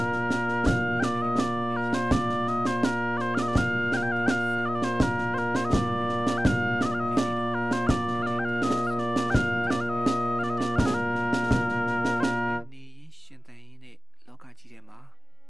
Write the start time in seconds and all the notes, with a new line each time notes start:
Already playing: A#2 A#3 A#4
0.12 snare
0.30 snare
0.49 snare
0.66 F5, concert bass drum, snare
1.00 G5, snare
1.04 D5
1.22 D#5
1.38 D5, snare
1.76 A#4
1.93 C5, snare
2.11 D5, concert bass drum, snare
2.29 snare
2.47 D#5, snare
2.65 C5, snare
2.77 C5
2.83 A#4, snare
3.17 D5, snare
3.21 C5
3.35 F5, snare
3.39 D5 D#5
3.48 D5
3.55 F5, concert bass drum, snare
3.92 G5, snare
3.96 F5
4.02 G5
4.12 F5
4.26 F5 G5, snare
4.66 D5 D#5
4.75 D5
4.82 C5, snare
4.93 C5
5.00 A#4, concert bass drum, snare
5.18 snare
5.34 C5, snare
5.38 A#4
5.55 C5, snare
5.65 D#5
5.73 D5, concert bass drum, snare
6.09 snare
6.27 snare
6.38 G5
6.45 F5, concert bass drum, snare
6.81 D5 D#5, snare
6.91 D5 F5
7.00 D#5
7.09 D#5
7.17 D5, snare
7.55 A#4
7.71 C5, snare
7.87 D5 F5, concert bass drum, snare
8.08 snare
8.22 D5 F5, snare
8.39 G5
8.45 F5
8.62 D#5, snare
8.87 D#5 F5
8.98 D5, snare
9.16 snare
9.30 G5
9.34 F5, concert bass drum, snare
9.67 D5 G5, snare
9.81 F5
9.89 D#5
10.06 snare
10.39 F5, snare
10.44 D5
10.49 D#5
10.58 D5, snare
10.76 A#4 F5, concert bass drum, snare
10.86 G#4
10.94 A#4
11.15 snare
11.33 snare
11.51 concert bass drum, snare
11.69 snare
11.87 snare
12.05 snare
12.20 A#4 C5, snare